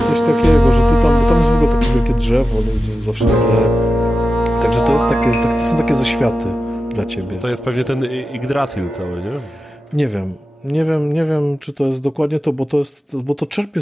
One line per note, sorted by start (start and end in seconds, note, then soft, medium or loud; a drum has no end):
0.00 3.27 F3 soft
0.00 3.22 A#3 soft
0.00 2.77 A#3 medium
0.00 3.27 D#4 soft
0.00 3.27 G#4 soft
0.00 3.28 C5 soft
0.43 2.72 F1 medium
0.43 brush sweep soft
0.43 snare soft
1.81 brush sweep soft
1.81 snare soft
1.81 hi-hat pedal soft
2.77 3.24 A1 soft
3.20 7.31 A#2 soft
3.20 7.34 A#3 soft
3.26 7.33 A#1 medium
3.26 7.35 A#3 medium
3.26 7.36 C#4 soft
3.26 7.40 G#4 soft
3.26 kick soft
3.26 crash soft
3.33 7.43 C5 medium
4.26 cymbal swell soft
4.76 8.83 D#5 soft
4.83 8.90 G#5 soft
4.92 8.99 C6 soft
5.01 9.07 D#6 soft
5.11 9.18 G#6 soft
5.22 9.28 C7 soft
5.33 9.40 D#7 soft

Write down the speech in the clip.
coś jakby. takiego, że ty tam, bo tam jest w ogóle takie wielkie drzewo, no, zawsze w tle. Także to jest takie, tak, to są takie zaświaty dla ciebie. To jest pewnie ten Yggdrasil cały, nie? Nie wiem. Nie wiem, nie wiem, czy to jest dokładnie to, bo to jest, bo to czerpie